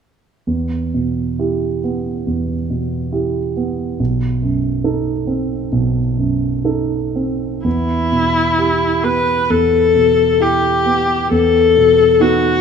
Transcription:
0.47 grand piano E2
0.94 grand piano B2
1.39 grand piano E4 G4
1.84 grand piano B3
2.27 grand piano E2
2.70 grand piano B2
3.12 grand piano E4 G4
3.57 grand piano B3
4.00 grand piano B1
4.42 grand piano F#2
4.84 grand piano D#4 A4
5.27 grand piano C4
5.72 grand piano B1
6.17 grand piano F#2
6.64 grand piano D#4 A4
7.16 grand piano C4
7.64 grand piano E2, viola E4
8.12 grand piano B2
8.58 grand piano E4 G4
9.04 grand piano B3, viola B4
9.50 grand piano E2, viola A4
9.95 grand piano B2
10.40 grand piano E4 G4, viola G4
10.86 grand piano B3
11.31 grand piano E2, viola A4
11.77 grand piano B2
12.20 grand piano B3 D#4, viola F#4

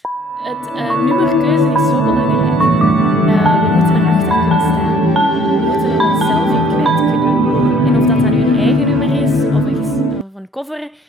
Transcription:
0.05 ambient pad D3 A3 B3 E4 C#5, synth texture D4 B4 C#5 E5 A5, synth bell B5
0.90 synth bell C#6
1.11 synth bell B5
1.75 ambient pad E3 G3 D4 F#5, synth texture E4 G4 D5 F#5 A5, synth bell B5
2.60 synth bell C#6
2.81 synth bell D6
3.45 ambient pad C#4 G4, synth texture C#5 A5, synth bell A5
4.31 synth bell B5
4.51 synth bell A5
5.16 ambient pad A3 B3 D4, synth bell A5
6.00 synth bell B5
6.21 synth bell A5
6.86 ambient pad D3 A3 B3 C#4 E4, synth bell B5

